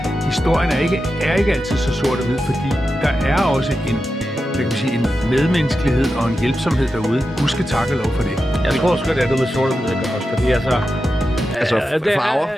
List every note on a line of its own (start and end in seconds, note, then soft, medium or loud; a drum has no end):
0.04 0.29 G#1 loud
0.04 1.00 G#2 medium
0.04 2.68 D#3 medium
0.04 0.19 F#3 medium
0.04 8.00 G#3 medium
0.04 0.34 B3 medium
0.04 8.00 B3 medium
0.04 0.19 B3 medium
0.04 0.34 D#4 medium
0.04 0.19 D#4 medium
0.04 0.34 F#4 medium
0.04 2.68 F#4 medium
0.04 0.34 G#4 medium
0.04 0.19 G#4 loud
0.04 0.34 B4 medium
0.04 0.73 F#5 loud
0.04 closed hi-hat medium
0.21 muted clean electric guitar stroke soft
0.21 closed hi-hat medium
0.37 0.62 G#1 loud
0.37 1.56 B3 medium
0.37 1.56 D#4 medium
0.37 1.56 F#4 medium
0.37 1.56 G#4 medium
0.37 0.44 A#4 medium
0.37 muted clean electric guitar stroke soft
0.37 kick loud
0.37 closed hi-hat medium
0.44 1.60 B4 medium
0.54 0.66 F#3 medium
0.54 0.66 B3 medium
0.54 0.66 D#4 medium
0.54 0.66 G#4 medium
0.54 kick medium
0.54 closed hi-hat medium
0.71 0.96 B1 medium
0.71 0.85 F#3 medium
0.71 0.86 B3 medium
0.71 0.86 D#4 medium
0.71 0.86 G#4 medium
0.71 1.02 D#5 loud
0.71 snare loud
0.71 closed hi-hat medium
0.71 tambourine medium
0.87 muted clean electric guitar stroke soft
0.87 closed hi-hat medium
1.04 1.39 G#1 medium
1.04 2.42 B4 medium
1.04 muted clean electric guitar stroke soft
1.04 closed hi-hat medium
1.21 1.33 F#3 medium
1.21 1.33 B3 medium
1.21 1.33 D#4 medium
1.21 1.32 G#4 medium
1.21 closed hi-hat medium
1.37 1.62 G#2 loud
1.37 1.52 G#3 loud
1.37 1.52 F#4 medium
1.37 1.52 B4 loud
1.37 kick medium
1.37 closed hi-hat loud
1.54 muted clean electric guitar stroke medium
1.54 closed hi-hat medium
1.70 1.85 F#3 medium
1.70 2.60 B3 medium
1.70 1.86 B3 medium
1.70 2.60 D#4 medium
1.70 1.86 D#4 medium
1.70 2.60 F#4 medium
1.70 2.60 G#4 medium
1.70 1.86 G#4 medium
1.70 2.60 B4 medium
1.70 kick loud
1.70 closed hi-hat medium
1.87 2.00 G#1 medium
1.87 2.35 G#3 loud
1.87 2.35 F#4 loud
1.87 2.35 B4 loud
1.87 muted clean electric guitar stroke soft
1.87 closed hi-hat soft
2.04 2.29 B1 loud
2.04 2.19 F#3 medium
2.04 2.19 B3 medium
2.04 2.19 D#4 medium
2.04 2.19 G#4 medium
2.04 snare loud
2.04 closed hi-hat loud
2.04 tambourine medium
2.20 muted clean electric guitar stroke medium
2.20 closed hi-hat medium
2.37 2.62 F#1 medium
2.37 2.72 G#5 loud
2.37 muted clean electric guitar stroke soft
2.37 open hi-hat medium
2.54 2.66 F#3 medium
2.54 2.66 B3 medium
2.54 2.66 D#4 medium
2.54 2.65 G#4 medium
2.54 closed hi-hat medium
2.70 2.96 G#1 loud
2.70 3.67 G#2 medium
2.70 5.02 C#3 medium
2.70 2.85 E3 medium
2.70 3.00 B3 medium
2.70 2.86 B3 medium
2.70 3.00 C#4 medium
2.70 2.86 C#4 medium
2.70 3.00 E4 medium
2.70 5.02 E4 medium
2.70 3.01 G#4 medium
2.70 2.86 G#4 medium
2.70 3.01 B4 medium
2.70 3.05 E5 loud
2.70 kick loud
2.70 closed hi-hat medium
2.87 muted clean electric guitar stroke soft
2.87 closed hi-hat medium
3.03 3.29 G#1 loud
3.03 4.22 B3 medium
3.03 4.23 C#4 medium
3.03 4.23 E4 medium
3.03 4.23 G#4 medium
3.03 4.23 B4 medium
3.03 3.72 D#5 loud
3.03 muted clean electric guitar stroke soft
3.03 kick medium
3.03 closed hi-hat medium
3.20 3.33 E3 medium
3.20 3.32 B3 medium
3.20 3.32 C#4 medium
3.20 3.32 G#4 medium
3.20 kick medium
3.20 closed hi-hat medium
3.37 3.62 B1 loud
3.37 3.52 E3 medium
3.37 3.52 B3 medium
3.37 3.52 C#4 medium
3.37 3.53 G#4 medium
3.37 snare loud
3.37 closed hi-hat loud
3.37 tambourine medium
3.54 closed hi-hat medium
3.70 3.96 G#1 medium
3.70 5.01 C#5 loud
3.70 muted clean electric guitar stroke soft
3.70 closed hi-hat medium
3.87 3.99 E3 medium
3.87 3.99 B3 medium
3.87 3.99 C#4 medium
3.87 3.99 G#4 medium
3.87 closed hi-hat medium
4.04 muted slap bass stroke soft
4.04 closed hi-hat loud
4.21 4.33 G#2 loud
4.21 muted clean electric guitar stroke soft
4.21 closed hi-hat medium
4.37 4.52 E3 medium
4.37 5.02 B3 medium
4.37 4.52 B3 medium
4.37 5.04 C#4 medium
4.37 4.52 C#4 medium
4.37 5.03 E4 medium
4.37 5.03 G#4 medium
4.37 4.53 G#4 medium
4.37 5.03 B4 medium
4.37 closed hi-hat medium
4.54 4.67 F#2 loud
4.54 muted clean electric guitar stroke soft
4.54 closed hi-hat medium
4.70 4.83 G#2 loud
4.70 muted clean electric guitar stroke soft
4.70 snare loud
4.70 closed hi-hat loud
4.70 tambourine medium
4.87 5.03 E3 medium
4.87 5.02 B3 medium
4.87 5.02 C#4 medium
4.87 5.02 G#4 medium
4.87 closed hi-hat medium
5.04 5.17 G#1 loud
5.04 6.00 G#2 medium
5.04 5.16 E3 medium
5.04 8.01 E3 medium
5.04 5.63 B3 medium
5.04 5.16 B3 medium
5.04 5.63 D#4 medium
5.04 5.16 D#4 medium
5.04 5.64 E4 medium
5.04 10.67 G#4 medium
5.04 5.64 G#4 medium
5.04 5.16 G#4 medium
5.04 5.64 B4 medium
5.04 6.01 B4 medium
5.04 kick loud
5.04 open hi-hat medium
5.21 5.33 F#1 medium
5.21 closed hi-hat medium
5.37 5.62 G#1 loud
5.37 5.52 E3 medium
5.37 5.52 B3 medium
5.37 5.53 D#4 medium
5.37 5.53 G#4 loud
5.37 closed hi-hat medium
5.54 closed hi-hat medium
5.70 5.96 G#1 loud
5.70 6.89 B3 medium
5.70 6.89 D#4 medium
5.70 6.89 E4 medium
5.70 6.90 G#4 medium
5.70 6.90 B4 medium
5.70 5.86 D#5 loud
5.70 muted clean electric guitar stroke soft
5.70 kick medium
5.70 closed hi-hat medium
5.87 5.99 E3 medium
5.87 5.99 B3 medium
5.87 5.99 D#4 medium
5.87 5.99 G#4 medium
5.87 kick medium
5.87 closed hi-hat medium
6.04 6.29 B1 loud
6.04 6.19 E3 medium
6.04 6.19 B3 medium
6.04 6.19 D#4 loud
6.04 6.19 G#4 loud
6.04 6.35 B4 loud
6.04 snare loud
6.04 closed hi-hat medium
6.04 tambourine medium
6.21 closed hi-hat medium
6.37 6.62 G#1 loud
6.37 6.71 G#4 medium
6.37 muted clean electric guitar stroke medium
6.37 closed hi-hat medium
6.54 6.66 E3 medium
6.54 6.66 B3 medium
6.54 6.66 D#4 medium
6.54 6.66 G#4 medium
6.54 closed hi-hat medium
6.71 6.96 G#2 loud
6.71 7.54 D#4 medium
6.71 kick medium
6.71 closed hi-hat loud
6.87 muted clean electric guitar stroke medium
6.87 closed hi-hat medium
7.04 7.19 E3 medium
7.04 7.93 E3 medium
7.04 7.93 B3 medium
7.04 7.19 B3 medium
7.04 7.93 D#4 medium
7.04 7.19 D#4 loud
7.04 7.93 G#4 medium
7.04 7.19 G#4 medium
7.04 7.93 B4 medium
7.04 closed hi-hat medium
7.21 7.33 G#1 loud
7.21 closed hi-hat soft
7.37 7.62 B1 loud
7.37 muted clean electric guitar stroke soft
7.37 snare loud
7.37 closed hi-hat medium
7.37 tambourine medium
7.54 7.69 E3 medium
7.54 7.69 B3 medium
7.54 7.69 D#4 medium
7.54 7.69 G#4 medium
7.54 closed hi-hat medium
7.70 7.96 F#1 medium
7.70 7.82 E3 medium
7.70 7.82 B3 medium
7.70 7.83 D#4 medium
7.70 7.83 G#4 medium
7.70 8.02 B4 medium
7.70 open hi-hat medium
7.87 muted clean electric guitar stroke soft
7.87 closed hi-hat medium
8.04 8.29 G#1 loud
8.04 9.00 G#2 medium
8.04 10.68 C#3 medium
8.04 8.19 F#3 loud
8.04 10.68 F#3 medium
8.04 8.34 A#3 medium
8.04 10.68 A#3 medium
8.04 8.34 C#4 medium
8.04 8.19 C#4 medium
8.04 8.34 E4 medium
8.04 8.19 E4 loud
8.04 8.34 F#4 medium
8.04 8.34 A#4 medium
8.04 8.19 A#4 loud
8.04 8.36 C#5 loud
8.04 kick loud
8.04 closed hi-hat medium
8.21 closed hi-hat medium
8.37 8.62 G#1 loud
8.37 9.56 A#3 medium
8.37 9.56 C#4 medium
8.37 9.56 E4 medium
8.37 9.57 F#4 medium
8.37 9.57 A#4 medium
8.37 9.05 D#5 loud
8.37 muted clean electric guitar stroke soft
8.37 kick loud
8.37 closed hi-hat medium
8.54 8.66 F#3 medium
8.54 8.66 C#4 medium
8.54 8.66 E4 medium
8.54 8.65 A#4 medium
8.54 kick medium
8.54 closed hi-hat medium
8.70 8.96 A#1 loud
8.70 8.85 F#3 medium
8.70 8.86 C#4 medium
8.70 8.86 E4 medium
8.70 8.86 A#4 medium
8.70 snare loud
8.70 closed hi-hat medium
8.70 tambourine medium
8.87 muted clean electric guitar stroke medium
8.87 closed hi-hat medium
9.04 9.29 G#1 medium
9.04 9.67 E5 loud
9.04 muted clean electric guitar stroke soft
9.04 closed hi-hat medium
9.20 9.33 F#3 medium
9.20 9.33 C#4 medium
9.20 9.32 E4 medium
9.20 9.32 A#4 medium
9.20 closed hi-hat medium
9.37 muted slap bass stroke soft
9.37 closed hi-hat loud
9.54 9.67 G#2 loud
9.54 muted clean electric guitar stroke soft
9.54 closed hi-hat medium
9.70 9.85 F#3 medium
9.70 10.60 A#3 medium
9.70 10.60 C#4 medium
9.70 9.86 C#4 loud
9.70 10.60 E4 medium
9.70 9.86 E4 loud
9.70 10.60 F#4 medium
9.70 9.78 G#4 medium
9.70 9.86 A#4 loud
9.70 10.72 E5 loud
9.70 closed hi-hat medium
9.78 10.63 A#4 medium
9.87 10.00 F#2 medium
9.87 muted clean electric guitar stroke soft
9.87 closed hi-hat soft
10.04 10.17 G#2 loud
10.04 muted clean electric guitar stroke soft
10.04 snare loud
10.04 closed hi-hat loud
10.04 tambourine medium
10.21 10.36 F#3 medium
10.21 10.36 C#4 medium
10.21 10.36 E4 medium
10.21 10.35 A#4 medium
10.21 closed hi-hat medium
10.37 10.50 A#1 medium
10.37 10.49 F#3 medium
10.37 10.49 C#4 medium
10.37 10.49 E4 medium
10.37 10.49 A#4 medium
10.37 kick loud
10.37 open hi-hat medium
10.54 10.67 F#1 medium
10.54 muted clean electric guitar stroke soft
10.54 closed hi-hat medium
10.70 10.96 G#1 loud
10.70 11.55 G#2 medium
10.70 11.55 D#3 medium
10.70 10.85 F#3 loud
10.70 11.55 G#3 medium
10.70 11.00 B3 medium
10.70 10.86 B3 loud
10.70 11.55 B3 medium
10.70 11.00 D#4 medium
10.70 10.86 D#4 loud
10.70 11.00 F#4 medium
10.70 11.55 F#4 medium
10.70 11.01 G#4 medium
10.70 10.86 G#4 loud
10.70 11.01 B4 medium
10.70 11.34 D#5 loud
10.70 closed hi-hat medium
10.88 closed hi-hat medium
11.04 11.29 G#1 loud
11.04 11.55 B3 medium
11.04 11.55 D#4 medium
11.04 11.55 F#4 medium
11.04 11.55 G#4 medium
11.04 11.55 B4 medium
11.04 muted clean electric guitar stroke soft
11.04 kick loud
11.04 closed hi-hat medium
11.21 11.33 F#3 medium
11.21 11.33 B3 medium
11.21 11.33 D#4 medium
11.21 11.32 G#4 medium
11.21 kick medium
11.21 closed hi-hat medium
11.37 11.55 B1 loud
11.37 11.52 F#3 medium
11.37 11.52 B3 medium
11.37 11.53 D#4 medium
11.37 11.53 G#4 loud
11.37 11.55 C#5 medium
11.37 snare loud
11.37 closed hi-hat loud
11.37 tambourine medium